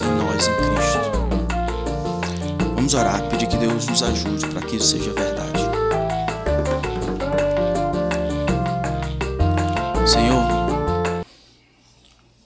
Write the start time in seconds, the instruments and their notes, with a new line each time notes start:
Already playing: upright bass F2
0.02 grand piano D#3 D#4, tenor saxophone F3, trumpet G#4, high bongo, long guiro, maracas
0.21 tenor saxophone G3, trumpet A#4, high timbale
0.39 tenor saxophone G#3, grand piano C4 C5, trumpet C5, high bongo, high timbale, low timbale, short guiro, claves, maracas
0.58 upright bass A#1, grand piano D3 D4, high bongo, short guiro, maracas
0.76 tenor saxophone A#3, trumpet D5, high bongo, high timbale, long guiro, maracas
0.94 upright bass G#1, grand piano G#3 G#4, high bongo, high timbale, claves, maracas
1.13 upright bass A#1, high bongo, low bongo, short guiro, maracas
1.31 grand piano D4 D5, high bongo, low timbale, short guiro, maracas
1.49 tenor saxophone F4, high bongo, high timbale, long guiro, claves, maracas
1.67 grand piano F3 F4 A4, tenor saxophone A#3, high timbale, maracas
1.86 grand piano D3 D4 D5, high bongo, low timbale, short guiro, maracas
2.04 upright bass F2, grand piano F3 F4 A4, high bongo, short guiro, maracas
2.23 high bongo, high timbale, long guiro, claves, maracas
2.41 grand piano D3 D4 D5, high bongo, maracas
2.59 upright bass A#1, grand piano F3 F4 A4, high bongo, low bongo, high timbale, low timbale, short guiro, claves, maracas
2.78 high bongo, high timbale, short guiro, maracas
2.96 grand piano D3 D4 D5, tenor saxophone F4, high bongo, long guiro, maracas
3.15 tenor saxophone A#3, high timbale
3.33 grand piano F3 F4 G#4, high bongo, high timbale, low timbale, short guiro, claves, maracas
3.52 upright bass A#2, grand piano D3 D4 D5, high bongo, short guiro, maracas
3.70 high bongo, high timbale, long guiro, maracas
3.88 grand piano F3 F4 G#4, high bongo, high timbale, claves, maracas
4.07 upright bass D#2, high bongo, low bongo, low timbale, short guiro, maracas
4.25 grand piano D#3 D#4 D#5, high bongo, high timbale, short guiro, maracas
4.43 high bongo, high timbale, long guiro, claves, maracas
4.62 grand piano G3 G4 A#4, high timbale
4.80 grand piano D#3 D#4 D#5, high bongo, low timbale, short guiro, maracas
4.99 upright bass A#1, grand piano G3 G4 A#4, high bongo, short guiro, maracas
5.17 tenor saxophone D4, high bongo, high timbale, long guiro, claves, maracas
5.36 grand piano D#3 D#4 D#5, tenor saxophone D#4, high bongo
5.54 upright bass A1, grand piano G3 G4 A#4, tenor saxophone F4, high bongo, low bongo, high timbale, low timbale, short guiro, claves, maracas
5.73 tenor saxophone A4, high bongo, high timbale, short guiro, maracas
5.91 grand piano E3 E4 E5, tenor saxophone G4, high bongo, long guiro, maracas
6.10 tenor saxophone F#4, high timbale, maracas
6.28 grand piano G3 G4 A4, tenor saxophone E4, high bongo, high timbale, low timbale, short guiro, claves, maracas
6.45 upright bass D2, grand piano D3 D4 D5, tenor saxophone D4, high bongo, short guiro, maracas
6.59 high bongo
6.65 tenor saxophone C4, high timbale, long guiro, maracas
6.71 high bongo
6.83 upright bass A1, grand piano F#3 F#4 A4, low bongo, high timbale, claves, maracas
6.96 low bongo
7.02 upright bass G1, low timbale, short guiro, maracas
7.08 low bongo
7.20 grand piano D3 D4 D5, tenor saxophone D4, high timbale, short guiro, maracas
7.32 low bongo
7.38 high bongo, high timbale, long guiro, claves, maracas
7.57 grand piano F3 F4 G4, high timbale
7.75 grand piano D3 D4 D5, tenor saxophone F4, high bongo, low timbale, short guiro, maracas
7.93 upright bass D2, grand piano F3 F4 G4, tenor saxophone D4, high bongo, short guiro, maracas
8.11 tenor saxophone D4, high bongo, high timbale, long guiro, claves, maracas
8.29 grand piano D3 D4 D5, high bongo, maracas
8.47 upright bass C2, grand piano F3 F4 G4, tenor saxophone F4, high bongo, low bongo, high timbale, low timbale, short guiro, claves, maracas
8.66 high bongo, high timbale, short guiro, maracas
8.84 grand piano D#3 D#4 D#5, high bongo, long guiro, maracas
9.02 high timbale, maracas
9.21 grand piano G3 G4 A#4, high bongo, high timbale, low timbale, short guiro, claves, maracas
9.39 upright bass F2, grand piano D#3 D#4 D#5, tenor saxophone F4, high bongo, short guiro, maracas
9.58 high bongo, high timbale, long guiro, maracas
9.75 upright bass C2, grand piano A3 A4 C5, high bongo, high timbale, claves, maracas
9.94 upright bass A#1, tenor saxophone A4, high bongo, low bongo, low timbale, short guiro, maracas
10.12 grand piano D3 D4 D5, tenor saxophone F4, high bongo, high timbale, short guiro, maracas
10.31 tenor saxophone F4, high bongo, high timbale, long guiro, claves, maracas
10.49 grand piano F3 F4 A4, high timbale, maracas
10.68 grand piano D3 D4 D5, tenor saxophone A4, high bongo, low timbale, short guiro, maracas
10.87 upright bass F2, grand piano F3 F4 A4, high bongo, short guiro, maracas
11.05 high bongo, high timbale, long guiro, claves, maracas